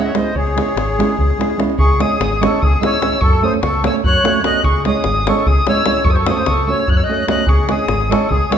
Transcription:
Already playing: nylon-string guitar G#3 C#4 E4 G#4
0.03 accordion C#5 D#5, violin E5, davul high
0.15 nylon-string guitar G#3 C#4 E4 G#4, accordion C5, violin D#5, davul high
0.26 davul high
0.35 fingered electric bass C#2, accordion G#4, violin C#5, davul low
0.47 davul high
0.56 nylon-string guitar G#3 C#4 E4 G#4, davul high
0.68 davul high
0.76 fingered electric bass G#1, davul high
0.98 nylon-string guitar G#3 C#4 E4 G#4, davul high
1.10 davul high
1.18 fingered electric bass C#2, davul low
1.30 davul high
1.38 nylon-string guitar G#3 C#4 E4 G#4, davul high
1.50 davul high
1.58 nylon-string guitar G#3 C#4 E4 G#4, davul high
1.70 davul high
1.78 fingered electric bass C#2, accordion G#4, violin C#6, davul low
1.99 nylon-string guitar G#3 C#4 E4 G#4 C#5, accordion G#4, violin D#6, davul high
2.12 davul high
2.20 fingered electric bass G#1, davul high
2.32 davul high
2.41 nylon-string guitar G#3 C#4 E4 G#4 C#5, violin C#6, davul high
2.45 accordion A4
2.62 fingered electric bass C#2, accordion G#4, violin D#6, davul low
2.80 nylon-string guitar G#3 C#4 E4 G#4 C#5, violin E6, davul high
2.85 accordion C#5
2.94 davul high
3.01 nylon-string guitar G#3 C#4 E4 G#4 C#5, davul high
3.13 davul high
3.21 fingered electric bass F#2, accordion A4, violin C#6, davul low
3.42 nylon-string guitar A3 C#4 F#4 A4 C#5, accordion C5, violin D#6
3.54 davul high
3.63 fingered electric bass C#2, accordion A4, violin C#6, davul high
3.74 davul high
3.83 nylon-string guitar A3 C#4 F#4 A4 C#5, violin E6, davul high
3.88 accordion C#5
4.04 fingered electric bass F#2, accordion C#5, violin F#6, davul low
4.23 nylon-string guitar A3 C#4 F#4 A4 C#5, davul high
4.34 davul high
4.43 nylon-string guitar A3 C#4 F#4 A4 C#5, accordion D#5, violin F#6, davul high
4.54 davul high
4.63 fingered electric bass C#2, accordion G#4, violin C#6, davul low
4.85 nylon-string guitar G#3 C#4 E4 G#4 C#5, accordion G#4, violin D#6, davul high
4.96 davul high
5.04 fingered electric bass G#1, davul high
5.16 davul high
5.27 nylon-string guitar G#3 C#4 E4 G#4 C#5, accordion A4, violin C#6, davul high
5.46 fingered electric bass C#2, accordion G#4, violin D#6, davul low
5.67 nylon-string guitar G#3 C#4 E4 G#4 C#5, accordion C#5, violin E6, davul high
5.77 davul high
5.86 nylon-string guitar G#3 C#4 E4 G#4 C#5, davul high
5.96 davul high
6.04 fingered electric bass F#2, accordion A4, violin C#6, davul low
6.10 accordion C5, violin D#6
6.15 accordion A4, violin C#6, davul high
6.26 nylon-string guitar A3 C#4 F#4 A4 C#5, accordion C5, violin C#6 D#6, davul high
6.33 accordion A4, violin D#6, davul high
6.39 accordion C5
6.45 fingered electric bass C#2, accordion A4, violin C#6, davul high
6.58 davul high
6.67 nylon-string guitar A3 C#4 F#4 A4 C#5, violin E6
6.71 accordion C#5
6.79 davul high
6.88 fingered electric bass F#2, accordion C#5, violin F#6, davul low
6.96 accordion C#5, violin E6, davul high
7.03 accordion D#5, violin F#6
7.08 nylon-string guitar A3 C#4 F#4 A4 C#5
7.27 nylon-string guitar A3 C#4 F#4 A4 C#5, accordion D#5, violin F#6, davul high
7.38 davul high
7.46 fingered electric bass C#2, accordion G#4, violin C#6, davul low
7.68 nylon-string guitar G#3 C#4 E4 G#4 C#5, accordion G#4, violin D#6, davul high
7.79 davul high
7.88 fingered electric bass G#1, davul high
8.01 davul high
8.09 nylon-string guitar G#3 C#4 E4 G#4 C#5, accordion A4, violin C#6, davul high
8.29 fingered electric bass C#2, accordion G#4, violin D#6, davul low
8.49 nylon-string guitar G#3 C#4 E4 G#4 C#5, accordion C#5, violin E6, davul high

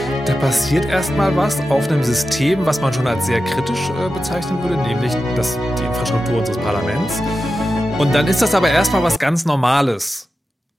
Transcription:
Already playing: harp G#3 C#4 F4 G#4 C#5 D#5, french horn section F4 G#4
0.07 double bass section C#2, harp C#3, cello section C#4, viola section G#4, violin section D#5 F5
0.22 harp G#3, viola section G#4, violin section D#5 F5
0.38 viola section G#4, violin section D#5 F5, harp D#5
0.55 double bass section C#2, cello section G#3, harp G#4, viola section G#4, violin section D#5 F5
0.72 harp F4, viola section G#4, violin section D#5 F5
0.88 harp C#4, cello section D#4, viola section G#4, violin section D#5 F5
1.05 double bass section D2, harp D3, cello section D4, french horn section E4 A4, viola section E4, violin section D5 E5
1.23 harp A3, viola section E4, violin section D5 E5
1.39 viola section E4, violin section D5 E5, harp D5
1.56 double bass section D2, cello section A3, viola section E4, harp A4, violin section D5 E5
1.73 harp E4, viola section E4, violin section D5 E5
1.90 cello section B3, harp D4, viola section E4, violin section D5 E5
2.07 double bass section D2, harp D3, cello section A3, viola section E4, violin section D5 E5
2.24 harp A3, viola section E4, violin section D5 E5
2.41 viola section E4, harp D5, violin section D5 E5
2.57 double bass section D2, viola section D4, harp A4, violin section D5 E5
2.74 harp E4, viola section E4, violin section D5 E5
2.91 harp D4, viola section F#4, violin section D5 E5
3.06 double bass section F#1, timpani F#2, cello section F#2, harp F#2, trombone section C#3 F#3, french horn section A#3 C#4, viola section C#4, clarinet F#4, violin section A#4 F#5, flute A#5
3.24 harp C#3, viola section C#4, violin section A#4 F#5
3.42 harp A#3, viola section C#4, violin section A#4 F#5
3.58 double bass section F#1, cello section F#2, viola section C#4, harp F#4, violin section A#4 F#5
3.75 viola section C#4, violin section A#4 F#5, harp C#5
3.92 viola section C#4, harp F#4, violin section A#4 F#5
4.08 double bass section C#2, timpani C#3, cello section C#3, harp C#3, french horn section G#3, viola section C#4, violin section G#4 F#5, flute G#5
4.25 viola section C#4, harp C#4, violin section G#4 F#5
4.42 harp G#3, viola section C#4, violin section G#4 F#5
4.58 double bass section C#2, cello section C#3, viola section C#4, harp F#4, violin section G#4 F#5
4.74 viola section C#4, violin section G#4 F#5, harp C#5
4.91 viola section C#4, harp F#4, violin section G#4 F#5
5.07 double bass section B1, harp B2, trombone section B2 F#3, cello section B2, french horn section B3 D#4, viola section D#4, clarinet F#4, violin section B4 F#5, flute D#5
5.23 harp F#3, viola section D#4, violin section B4 F#5
5.40 harp B3, viola section D#4, violin section B4 F#5
5.56 double bass section B1, cello section B2, viola section D#4, harp F#4, violin section B4 F#5
5.74 viola section D#4, violin section B4 F#5, harp D#5
5.90 viola section D#4, harp F#4, violin section B4 F#5
6.06 double bass section A#1, harp A#2, trombone section A#2, cello section A#2, french horn section C#4 F#4, viola section C#4, violin section C#5 F#5, flute C#5
6.23 harp C#4, viola section C#4, violin section C#5 F#5
6.40 viola section C#4, harp F#4, violin section C#5 F#5
6.57 double bass section E1, cello section E2 B3, trombone section B2 G#3, harp E3, french horn section B3 D4 E4, viola section D4, clarinet G#4, violin section B4 G#5 B5, flute D5
6.75 harp D4, viola section D4, violin section B4 G#5
6.91 viola section D4, harp G#4 B4, violin section B4 G#5
7.08 double bass section A1, harp A2, cello section A3, french horn section A3, viola section C#4 E4, violin section A4 C#5 A5
7.17 harp E3
7.26 viola section C#4 E4, harp C#4, violin section A4 C#5
7.34 harp E4
7.42 cello section G#3, french horn section G#3, viola section C#4 E4, harp A4, violin section A4 C#5 G#5
7.51 harp C#5
7.58 double bass section A1, cello section A3, french horn section A3, viola section C#4 E4, violin section A4 C#5 A5, harp E5
7.67 harp A5
7.75 viola section C#4 E4, violin section A4 C#5, harp E5
7.83 harp A4
7.91 french horn section F#3, cello section F#3, harp C#4, viola section C#4 E4, violin section A4 C#5 F#5
8.00 harp E3
8.07 double bass section B1, harp B2, viola section B3 D#4, violin section F#4 D#5
8.25 harp B3, viola section B3 D#4, violin section F#4 D#5
8.33 harp D#4
8.41 cello section B3, french horn section B3, viola section B3 D#4, harp F#4, violin section F#4 D#5 B5
8.50 harp B4
8.58 double bass section B1, cello section B3, french horn section B3, viola section B3 D#4, violin section F#4 D#5 B5, harp D#5
8.67 harp F#5
8.75 viola section B3 D#4, violin section F#4 D#5, harp D#5
8.82 harp F#4
8.91 harp B3, viola section B3 D#4, violin section F#4 D#5
9.00 harp F#3
9.07 double bass section A1, harp A2, cello section A3, french horn section A3, viola section C#4 E4, violin section A4 C#5 A5

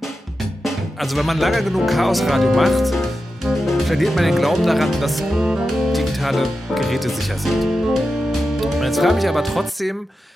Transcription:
0.02 snare
0.27 kick
0.40 floor tom, hi-hat pedal
0.65 snare
0.77 floor tom
1.03 snare
1.15 upright bass D2, kick, snare, crash
1.39 grand piano A#3 C4 D4 F4 A4, kick, ride
1.53 upright bass C2, hi-hat pedal, ride
1.78 tenor saxophone F3, trombone A3, grand piano A#3 C4 D4 F4 A4
1.90 upright bass A#1, tenor saxophone F3, trombone A#3, kick, ride
2.16 tenor saxophone G3, trombone B3, snare
2.28 upright bass G#1, tenor saxophone G#3, trombone C4, kick, ride
2.53 grand piano A#3 C4 D#4 F4 F#4, ride
2.66 upright bass C2, kick, hi-hat pedal, ride
2.91 grand piano A#3 C4 D#4 F4 G#4, snare
3.03 upright bass A#1, kick, ride
3.41 upright bass C#2, tenor saxophone G#3, trombone C4, kick, ride
3.54 tenor saxophone F3, trombone G#3, snare
3.66 tenor saxophone C#3, trombone F3, grand piano C4 C#4 D#4 F4 G#4, snare
3.79 upright bass D#2, tenor saxophone G#2, trombone C#3, kick, hi-hat pedal, ride
4.04 tenor saxophone C3, trombone D#3, snare, ride
4.17 upright bass G2, tenor saxophone C#3, trombone F3, kick, ride
4.30 snare
4.42 tenor saxophone D#3, trombone G3, snare
4.55 upright bass F2, tenor saxophone F3, trombone A3, kick, ride
4.80 tenor saxophone A2, trombone C3, grand piano A3 C4 D#4 F4 G4, snare
4.93 upright bass D2, tenor saxophone C3, trombone D#3, kick, hi-hat pedal, ride
5.05 upright bass C2
5.17 upright bass A1, tenor saxophone D#3, trombone G3, ride
5.30 upright bass D#2, tenor saxophone F3, trombone A3, kick
5.55 tenor saxophone G3, trombone A#3
5.68 upright bass D2, tenor saxophone A3, trombone C4, kick, ride
5.94 snare
6.06 upright bass C2, kick, hi-hat pedal, ride
6.19 snare
6.32 grand piano A#3 C4 D4 F4 A4, snare
6.44 upright bass A#1, kick, ride
6.69 grand piano G3 C4 D4 D#4 A4
6.82 upright bass F1, kick, ride
7.08 snare
7.20 upright bass G1, kick, hi-hat pedal, ride
7.45 tenor saxophone F3, trombone A3, snare, ride
7.57 upright bass A1
7.83 tenor saxophone A3, trombone C4, kick
7.96 upright bass A#1, tenor saxophone A#3, trombone D4, kick, ride
8.21 kick
8.34 upright bass D2, snare, hi-hat pedal, ride
8.59 tenor saxophone A#3, trombone D4, kick, ride
8.71 upright bass D#2, kick, ride
8.95 grand piano A#3 C4 D4 F4 A4, tenor saxophone D4, trombone F4
9.09 upright bass F2, tenor saxophone D4, trombone G4, kick, ride
9.47 upright bass A2, hi-hat pedal, ride

